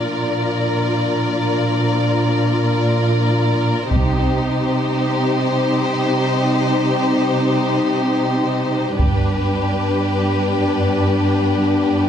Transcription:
Already playing: A#2 F3 D4 F4 A#4 D5
3.91 C2 C3 G3 D#4 G4 C5, taiko
8.99 G1 G2 B3 D4 G4 B4, taiko
11.56 cymbal swell

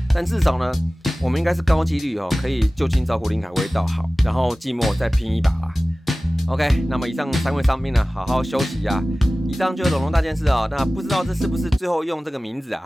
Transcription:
0.10 kick, closed hi-hat
0.26 E2
0.42 kick, closed hi-hat
0.73 E2, closed hi-hat
1.05 muted fingered electric bass stroke, snare, closed hi-hat, tambourine
1.20 E2
1.36 closed hi-hat
1.67 E2, kick, closed hi-hat
1.99 closed hi-hat
2.31 B1, snare, closed hi-hat, tambourine
2.62 kick, closed hi-hat
2.78 E2
2.93 kick, closed hi-hat
3.24 E2, closed hi-hat
3.56 muted fingered electric bass stroke, snare, closed hi-hat, tambourine
3.71 E2
3.88 closed hi-hat
4.19 E2, kick, closed hi-hat
4.50 closed hi-hat
4.81 B1, snare, closed hi-hat, tambourine
5.13 kick, closed hi-hat
5.28 E2
5.44 kick, closed hi-hat
5.76 E2, closed hi-hat
6.07 muted fingered electric bass stroke, snare, closed hi-hat, tambourine
6.23 E2
6.39 closed hi-hat
6.70 A1 G3 B3 C4 E4, kick, closed hi-hat
7.02 closed hi-hat
7.32 E2, snare, closed hi-hat, tambourine
7.64 kick, closed hi-hat
7.80 A1
7.96 kick, closed hi-hat
8.26 A1 G3 B3 C4 E4, closed hi-hat
8.58 muted fingered electric bass stroke, snare, closed hi-hat, tambourine
8.74 A1
8.89 G3 B3 C4 E4, closed hi-hat
9.21 A1 G3 B3 C4 E4, kick, closed hi-hat
9.53 closed hi-hat
9.83 E2, snare, closed hi-hat, tambourine
10.15 kick, closed hi-hat
10.31 A1
10.47 kick, closed hi-hat
10.78 A1 G3 B3 C4 E4, closed hi-hat
11.10 muted fingered electric bass stroke, snare, closed hi-hat, tambourine
11.25 A1
11.41 G3 B3 C4 E4, closed hi-hat
11.72 E1 G3 B3 D4 F#4, kick, closed hi-hat

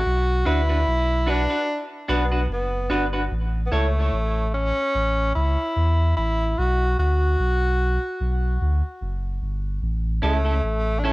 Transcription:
Already playing: F#4
0.06 B1
0.45 D2 D4 E4 F#4 B4
0.69 D4 F#4 B4
0.87 B1
1.26 D4 F#4 B4
1.50 D4 F#4 B4
2.08 B1 B3 D4 F#4 B4
2.32 D4 F#4 B4
2.49 F#1 B3
2.90 G1 D4 F#4 B4
3.13 D4 F#4 B4
3.31 A1
3.67 B3
3.72 C#2 A3 E4 A4 C#5
4.13 A1
4.54 C#4
4.95 A1
5.35 C#2 E4
5.76 E2
6.17 A1 E4
6.58 B1 F#4
6.98 D2 F#4
7.39 B1
8.20 B1
8.61 D2
9.01 F#1
9.42 G1
9.82 A1
10.22 C#2 A3 C#4 E4 A4
10.45 C#4 E4 A4
10.63 A1
10.99 D4
11.04 C#4 E4 A4

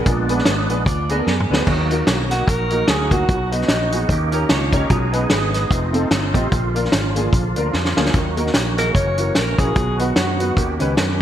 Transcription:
0.06 A#1 A#2 G#3 B3 D4, kick, closed hi-hat
0.28 B3 D4 G#4 B4, closed hi-hat
0.39 snare
0.45 G#1, snare, closed hi-hat
0.69 A#1 G#3 B3 D4 G#4 B4, closed hi-hat
0.86 D2 F4 D5, kick, closed hi-hat
1.09 B3 D4 G#4 A#4 B4, closed hi-hat
1.18 B3 D4 G#4 A#4
1.27 F#2 B3 G#4, snare
1.40 mid tom
1.50 D2 B3 D4 G#4 B4, snare
1.58 B3 D4 G#4 B4
1.67 D#2 D#3 F#3 A#3 D#4 F#4, kick, crash
1.90 A#3 D#4 F#4 A#4, closed hi-hat
2.07 B1, snare, closed hi-hat
2.30 A#3 D#4 F#4 A#4, snare, closed hi-hat
2.48 A#1 A#4, kick, closed hi-hat
2.70 A#3 D#4 F#4 A#4, closed hi-hat
2.88 D2 G#4, snare, closed hi-hat
3.11 A#3 D#4 F#4 G#4, kick, closed hi-hat
3.29 B1 B2 B3 F#4, kick, closed hi-hat
3.51 B3 D#4 F#4 B4, closed hi-hat
3.61 snare
3.68 A#1, snare, closed hi-hat
3.92 B3 D#4 F#4 G#4, closed hi-hat
4.09 D#2 D#3 A#3 C#4 G4, kick, closed hi-hat
4.32 C#4 D#4 G4 A#4, closed hi-hat
4.49 C#2 F4 C#5, snare, closed hi-hat
4.72 C#4 D#4 G4 A#4 C#5, kick, closed hi-hat
4.90 B1 B2 G#3 B3 G#4, kick, closed hi-hat
5.12 B3 D#4 G#4 B4, closed hi-hat
5.30 G#1 G#4 B4, snare, closed hi-hat
5.53 B4 D#5, snare, closed hi-hat
5.71 F1 A3 C4 F4, kick, closed hi-hat
5.93 C4 D#4 F4 A4, closed hi-hat
6.11 G1, snare, closed hi-hat
6.34 A1 C4 D#4 F4 G4, kick, closed hi-hat
6.52 A#1 A#2 D3 F3 A#3, kick, closed hi-hat
6.74 A#3 D4 F4 A#4, closed hi-hat
6.85 snare
6.92 G#1, snare, closed hi-hat
7.15 A#3 D4 F4 G#4, closed hi-hat
7.33 A#1, kick, closed hi-hat
7.56 D2 A#3 D4 F4 A#4, closed hi-hat
7.73 F2, snare
7.85 snare
7.96 D2 A#3 D4 F4 G#4, snare
8.06 snare
8.14 D#2 D#3 F#3 F#4, kick, closed hi-hat
8.36 A#3 D#4 F#4 A#4, closed hi-hat
8.47 snare
8.54 A#1, snare, closed hi-hat
8.76 A#3 D#4 F#4 G#4 A#4, snare, closed hi-hat
8.95 F#1 E3 C#4 C#5, kick, closed hi-hat
9.17 C#4 E4 F#4 A#4, closed hi-hat
9.35 A#1 A#4, snare, closed hi-hat
9.58 A#1 C#4 E4 F#4 G#4 A#4, kick, closed hi-hat
9.76 B1 B2 D#3 F#3 B3, kick, closed hi-hat
9.98 B3 D#4 F#4 B4, closed hi-hat
10.16 F#2, snare, closed hi-hat
10.39 B3 D#4 F#4 B4, closed hi-hat
10.57 D#2 D#3 C#4 G4, kick, closed hi-hat
10.79 C#2 C#4 D#4 G4 B4, closed hi-hat
10.97 F#2, snare, closed hi-hat

